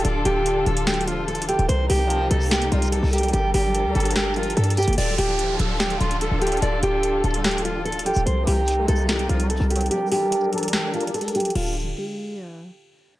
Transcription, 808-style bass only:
\new Staff \with { instrumentName = "808-style bass" } { \clef bass \time 4/4 \key d \phrygian \tempo 4 = 146 d,,8 d,,4 d,,2~ d,,16 d,,16 | c,8 c,4 c,4 c,8. c,8. | g,,8 g,,8. d,16 g,,4. g,8. g,,16 | d,,8 d,,4 d,,4 d,,8. d,,8. |
d,,8 d,,4 d,,2~ d,,16 d,,16 | c,8 c,4 c,4 c,8. c,8. | r1 | d,,4 r2. | }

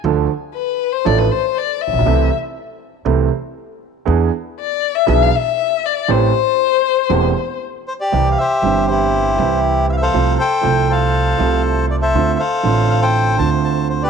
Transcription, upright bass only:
\new Staff \with { instrumentName = "Upright bass" } { \clef bass \time 4/4 \key a \minor \tempo 4 = 119 d,16. r4. r32 a,,16. r4 r16 a,,32 bes,,32 b,,32 | c,16. r4. r32 c,16. r4. r32 | e,16. r4. r32 b,,16. r4. r32 | a,,16. r4. r32 e,,16. r4. r32 |
\key c \major c,16. r8 r32 g,,4~ g,,16. r32 c,4~ c,16. r32 | c,16. r8 r32 c,4~ c,16. r32 c,4~ c,16. r32 | d,16. r8 r32 a,,4~ a,,16. r32 d,4~ d,16. r32 | }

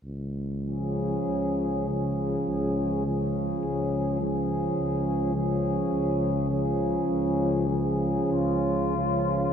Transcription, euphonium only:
\new Staff \with { instrumentName = "Euphonium" } { \clef bass \time 4/4 \key des \major \tempo 4 = 50 r8 f4 f4 f4 f8~ | f8 f4 f4 f4 f8 | }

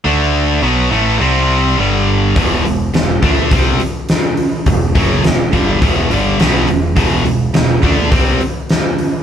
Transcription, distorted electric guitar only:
\new Staff \with { instrumentName = "Distorted electric guitar" } { \clef bass \time 4/4 \key e \minor \tempo 4 = 104 <d a d'>4 <b, fis b>8 <a, e a>8 <c g c'>4 <g, d g>4 | <e, b, e>8 <e, b,>8 <e, b,>8 <d a d'>8 <c g c'>8 r4. | <e, b,>8 <fis, cis fis>8 <e, b,>8 <g, d g>8 <e, b, e>8 <g, d g>8 <b, fis b>8 <e, b,>8 | <e, b, e>8 <e, b,>8 <e, b,>8 <d a d'>8 <c g c'>8 r4. | }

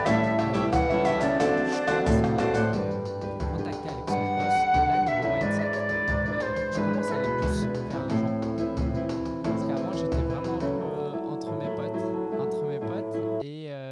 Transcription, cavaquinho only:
\new Staff \with { instrumentName = "Cavaquinho" } { \time 4/4 \key d \major \tempo 4 = 89 <g' a' cis'' e''>8 <g' a' cis'' e''>16 <g' a' cis'' e''>16 r16 <a' cis'' e''>16 <g' a' cis'' e''>16 <a' cis'' e''>16 <d' c'' d'' fis''>8 <d' c'' d'' fis''>16 <d' c'' d'' fis''>16 r8 <d' c'' d'' fis''>16 <c'' d'' fis''>16 | \key g \major r1 | r1 | r1 |
r1 | }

